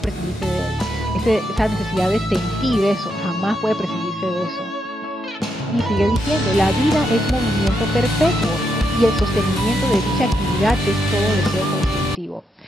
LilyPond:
<<
  \new Staff \with { instrumentName = "Lead electric guitar" } { \time 4/4 \key d \major \tempo 4 = 79 r8 a'8 b'8 d''8 a'8 e''4 d''8 | cis''2. r8 b'8 | a'4 fis''4 fis''8. e''16 d''8 d''8~ | d''8 b'4~ b'16 cis''16 d''4. d''8 | }
  \new Staff \with { instrumentName = "Clean electric guitar" } { \time 4/4 \key d \major <d, a, d a fis'>8. <d a fis'>16 <a, d a fis'>8 <a, d a fis'>16 <d a fis'>8 <d a fis'>16 <a, d a fis'>8 <d, a, d a fis'>8 <a, d a fis'>8 | <a, e a cis' e' a'>8. <a cis' e' a'>16 <a, e a cis' e' a'>8 <a cis' e' a'>16 <a cis' e' a'>8 <a cis' e' a'>16 <a cis' e' a'>8 <a, e a cis' e' a'>8 <a cis' e' a'>8 | r1 | r1 | }
  \new Staff \with { instrumentName = "Distorted electric guitar" } { \clef bass \time 4/4 \key d \major r1 | r1 | <d, a, d>8 <d, a, d>8 <d, a, d>8 <d, a, d>8 <d, a, d>8 <d, a, d>8 <d, a, d>8 <d, a, d>8 | <g, d g>8 <g, d g>8 <g, d g>8 <g, d g>8 <g, d g>8 <g, d g>8 <g, d g>8 <g, d g>8 | }
  \new Staff \with { instrumentName = "Overdriven electric guitar" } { \clef bass \time 4/4 \key d \major r1 | r1 | <d, a, d>8 <d, a, d>8 <d, a, d>8 <d, a, d>8 <d, a, d>8 <d, a, d>8 <d, a, d>8 <d, a, d>8 | <g, d g>8 <g, d g>8 <g, d g>8 <g, d g>8 <g, d g>8 <g, d g>8 <g, d g>8 <g, d g>8 | }
  \new Staff \with { instrumentName = "Picked electric bass" } { \clef bass \time 4/4 \key d \major d,,8 d,,4. a,,2 | r1 | d,,4. d,,8 a,,4. d,,8 | g,,8 b,,4 e,,8 g,,4. f,,8 | }
  \new DrumStaff \with { instrumentName = "Drums" } \drummode { \time 4/4 <hho bd>8 hho8 <hho sn>8 hho8 <hho bd>8 hho8 <hho sn>8 hho8 | r4 r4 r4 sn16 tommh16 toml16 tomfh16 | <cymc bd>8 hho8 <hho sn>8 <hho bd>8 <hho bd>8 hho16 sn16 <hho sn>8 <hho bd>8 | <hho bd>8 hho8 <hho sn>8 <hho bd>8 <hho bd>8 hho16 sn16 <hho sn>8 <hho bd>8 | }
>>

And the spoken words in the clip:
prescindirse de él. esa necesidad de sentir eso, jamás puede prescindirse de eso. Y sigue diciendo, la vida es movimiento perpetuo y el sostenimiento de dicha actividad es todo deseo constructivo.